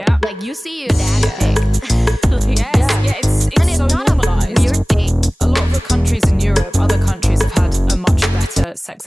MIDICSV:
0, 0, Header, 1, 3, 480
1, 0, Start_track
1, 0, Tempo, 666667
1, 646, Time_signature, 4, 2, 24, 8
1, 6220, End_track
2, 0, Start_track
2, 0, Title_t, "Analog synth bass"
2, 0, Program_c, 0, 38
2, 646, Note_on_c, 0, 32, 105
2, 927, Note_off_c, 0, 32, 0
2, 1013, Note_on_c, 0, 32, 101
2, 1283, Note_off_c, 0, 32, 0
2, 1366, Note_on_c, 0, 34, 103
2, 1550, Note_off_c, 0, 34, 0
2, 1609, Note_on_c, 0, 32, 111
2, 1888, Note_off_c, 0, 32, 0
2, 1972, Note_on_c, 0, 32, 98
2, 2242, Note_off_c, 0, 32, 0
2, 2326, Note_on_c, 0, 32, 91
2, 2510, Note_off_c, 0, 32, 0
2, 2566, Note_on_c, 0, 28, 109
2, 2847, Note_off_c, 0, 28, 0
2, 2932, Note_on_c, 0, 28, 90
2, 3202, Note_off_c, 0, 28, 0
2, 3286, Note_on_c, 0, 30, 106
2, 3469, Note_off_c, 0, 30, 0
2, 3528, Note_on_c, 0, 28, 112
2, 3808, Note_off_c, 0, 28, 0
2, 3894, Note_on_c, 0, 28, 94
2, 4163, Note_off_c, 0, 28, 0
2, 4246, Note_on_c, 0, 28, 98
2, 4430, Note_off_c, 0, 28, 0
2, 4486, Note_on_c, 0, 30, 107
2, 4767, Note_off_c, 0, 30, 0
2, 4853, Note_on_c, 0, 30, 99
2, 5123, Note_off_c, 0, 30, 0
2, 5206, Note_on_c, 0, 32, 106
2, 5389, Note_off_c, 0, 32, 0
2, 5448, Note_on_c, 0, 30, 115
2, 5728, Note_off_c, 0, 30, 0
2, 5812, Note_on_c, 0, 30, 94
2, 6082, Note_off_c, 0, 30, 0
2, 6166, Note_on_c, 0, 30, 96
2, 6220, Note_off_c, 0, 30, 0
2, 6220, End_track
3, 0, Start_track
3, 0, Title_t, "Drums"
3, 52, Note_on_c, 9, 36, 98
3, 124, Note_off_c, 9, 36, 0
3, 165, Note_on_c, 9, 37, 92
3, 237, Note_off_c, 9, 37, 0
3, 646, Note_on_c, 9, 36, 115
3, 646, Note_on_c, 9, 49, 101
3, 646, Note_on_c, 9, 82, 78
3, 718, Note_off_c, 9, 36, 0
3, 718, Note_off_c, 9, 49, 0
3, 718, Note_off_c, 9, 82, 0
3, 772, Note_on_c, 9, 82, 56
3, 844, Note_off_c, 9, 82, 0
3, 885, Note_on_c, 9, 42, 76
3, 885, Note_on_c, 9, 82, 58
3, 887, Note_on_c, 9, 37, 97
3, 957, Note_off_c, 9, 42, 0
3, 957, Note_off_c, 9, 82, 0
3, 959, Note_off_c, 9, 37, 0
3, 1013, Note_on_c, 9, 82, 83
3, 1085, Note_off_c, 9, 82, 0
3, 1126, Note_on_c, 9, 37, 93
3, 1126, Note_on_c, 9, 82, 87
3, 1198, Note_off_c, 9, 37, 0
3, 1198, Note_off_c, 9, 82, 0
3, 1253, Note_on_c, 9, 82, 66
3, 1325, Note_off_c, 9, 82, 0
3, 1366, Note_on_c, 9, 42, 70
3, 1366, Note_on_c, 9, 82, 50
3, 1438, Note_off_c, 9, 42, 0
3, 1438, Note_off_c, 9, 82, 0
3, 1493, Note_on_c, 9, 37, 104
3, 1493, Note_on_c, 9, 82, 82
3, 1565, Note_off_c, 9, 37, 0
3, 1565, Note_off_c, 9, 82, 0
3, 1605, Note_on_c, 9, 82, 95
3, 1609, Note_on_c, 9, 36, 98
3, 1677, Note_off_c, 9, 82, 0
3, 1681, Note_off_c, 9, 36, 0
3, 1735, Note_on_c, 9, 82, 64
3, 1807, Note_off_c, 9, 82, 0
3, 1847, Note_on_c, 9, 42, 74
3, 1847, Note_on_c, 9, 82, 56
3, 1919, Note_off_c, 9, 42, 0
3, 1919, Note_off_c, 9, 82, 0
3, 1972, Note_on_c, 9, 36, 102
3, 1975, Note_on_c, 9, 82, 73
3, 2044, Note_off_c, 9, 36, 0
3, 2047, Note_off_c, 9, 82, 0
3, 2085, Note_on_c, 9, 37, 97
3, 2085, Note_on_c, 9, 39, 103
3, 2086, Note_on_c, 9, 82, 76
3, 2157, Note_off_c, 9, 37, 0
3, 2157, Note_off_c, 9, 39, 0
3, 2158, Note_off_c, 9, 82, 0
3, 2214, Note_on_c, 9, 82, 57
3, 2286, Note_off_c, 9, 82, 0
3, 2326, Note_on_c, 9, 42, 74
3, 2326, Note_on_c, 9, 82, 55
3, 2398, Note_off_c, 9, 42, 0
3, 2398, Note_off_c, 9, 82, 0
3, 2454, Note_on_c, 9, 82, 73
3, 2526, Note_off_c, 9, 82, 0
3, 2566, Note_on_c, 9, 36, 120
3, 2566, Note_on_c, 9, 82, 78
3, 2638, Note_off_c, 9, 36, 0
3, 2638, Note_off_c, 9, 82, 0
3, 2693, Note_on_c, 9, 82, 55
3, 2765, Note_off_c, 9, 82, 0
3, 2805, Note_on_c, 9, 42, 79
3, 2805, Note_on_c, 9, 82, 57
3, 2877, Note_off_c, 9, 42, 0
3, 2877, Note_off_c, 9, 82, 0
3, 2932, Note_on_c, 9, 36, 89
3, 2933, Note_on_c, 9, 82, 86
3, 3004, Note_off_c, 9, 36, 0
3, 3005, Note_off_c, 9, 82, 0
3, 3046, Note_on_c, 9, 37, 93
3, 3046, Note_on_c, 9, 82, 86
3, 3118, Note_off_c, 9, 37, 0
3, 3118, Note_off_c, 9, 82, 0
3, 3173, Note_on_c, 9, 82, 64
3, 3245, Note_off_c, 9, 82, 0
3, 3286, Note_on_c, 9, 36, 94
3, 3286, Note_on_c, 9, 42, 69
3, 3286, Note_on_c, 9, 82, 50
3, 3358, Note_off_c, 9, 36, 0
3, 3358, Note_off_c, 9, 42, 0
3, 3358, Note_off_c, 9, 82, 0
3, 3413, Note_on_c, 9, 82, 78
3, 3485, Note_off_c, 9, 82, 0
3, 3525, Note_on_c, 9, 82, 95
3, 3528, Note_on_c, 9, 36, 98
3, 3597, Note_off_c, 9, 82, 0
3, 3600, Note_off_c, 9, 36, 0
3, 3654, Note_on_c, 9, 82, 64
3, 3726, Note_off_c, 9, 82, 0
3, 3767, Note_on_c, 9, 42, 73
3, 3767, Note_on_c, 9, 82, 54
3, 3839, Note_off_c, 9, 42, 0
3, 3839, Note_off_c, 9, 82, 0
3, 3895, Note_on_c, 9, 82, 75
3, 3967, Note_off_c, 9, 82, 0
3, 4005, Note_on_c, 9, 37, 100
3, 4005, Note_on_c, 9, 39, 99
3, 4006, Note_on_c, 9, 82, 72
3, 4077, Note_off_c, 9, 37, 0
3, 4077, Note_off_c, 9, 39, 0
3, 4078, Note_off_c, 9, 82, 0
3, 4134, Note_on_c, 9, 82, 59
3, 4206, Note_off_c, 9, 82, 0
3, 4246, Note_on_c, 9, 42, 76
3, 4246, Note_on_c, 9, 82, 53
3, 4318, Note_off_c, 9, 42, 0
3, 4318, Note_off_c, 9, 82, 0
3, 4373, Note_on_c, 9, 82, 73
3, 4445, Note_off_c, 9, 82, 0
3, 4486, Note_on_c, 9, 36, 116
3, 4486, Note_on_c, 9, 82, 78
3, 4558, Note_off_c, 9, 36, 0
3, 4558, Note_off_c, 9, 82, 0
3, 4612, Note_on_c, 9, 82, 54
3, 4684, Note_off_c, 9, 82, 0
3, 4724, Note_on_c, 9, 42, 81
3, 4724, Note_on_c, 9, 82, 58
3, 4727, Note_on_c, 9, 37, 95
3, 4796, Note_off_c, 9, 42, 0
3, 4796, Note_off_c, 9, 82, 0
3, 4799, Note_off_c, 9, 37, 0
3, 4853, Note_on_c, 9, 82, 87
3, 4925, Note_off_c, 9, 82, 0
3, 4966, Note_on_c, 9, 37, 93
3, 4966, Note_on_c, 9, 82, 86
3, 5038, Note_off_c, 9, 37, 0
3, 5038, Note_off_c, 9, 82, 0
3, 5093, Note_on_c, 9, 82, 63
3, 5165, Note_off_c, 9, 82, 0
3, 5206, Note_on_c, 9, 42, 72
3, 5206, Note_on_c, 9, 82, 51
3, 5278, Note_off_c, 9, 42, 0
3, 5278, Note_off_c, 9, 82, 0
3, 5333, Note_on_c, 9, 37, 103
3, 5333, Note_on_c, 9, 82, 79
3, 5405, Note_off_c, 9, 37, 0
3, 5405, Note_off_c, 9, 82, 0
3, 5445, Note_on_c, 9, 82, 95
3, 5448, Note_on_c, 9, 36, 98
3, 5517, Note_off_c, 9, 82, 0
3, 5520, Note_off_c, 9, 36, 0
3, 5574, Note_on_c, 9, 82, 66
3, 5646, Note_off_c, 9, 82, 0
3, 5687, Note_on_c, 9, 42, 75
3, 5687, Note_on_c, 9, 82, 53
3, 5759, Note_off_c, 9, 42, 0
3, 5759, Note_off_c, 9, 82, 0
3, 5812, Note_on_c, 9, 36, 101
3, 5815, Note_on_c, 9, 82, 72
3, 5884, Note_off_c, 9, 36, 0
3, 5887, Note_off_c, 9, 82, 0
3, 5925, Note_on_c, 9, 37, 97
3, 5925, Note_on_c, 9, 39, 99
3, 5926, Note_on_c, 9, 82, 77
3, 5997, Note_off_c, 9, 37, 0
3, 5997, Note_off_c, 9, 39, 0
3, 5998, Note_off_c, 9, 82, 0
3, 6054, Note_on_c, 9, 82, 59
3, 6126, Note_off_c, 9, 82, 0
3, 6166, Note_on_c, 9, 42, 80
3, 6166, Note_on_c, 9, 82, 56
3, 6220, Note_off_c, 9, 42, 0
3, 6220, Note_off_c, 9, 82, 0
3, 6220, End_track
0, 0, End_of_file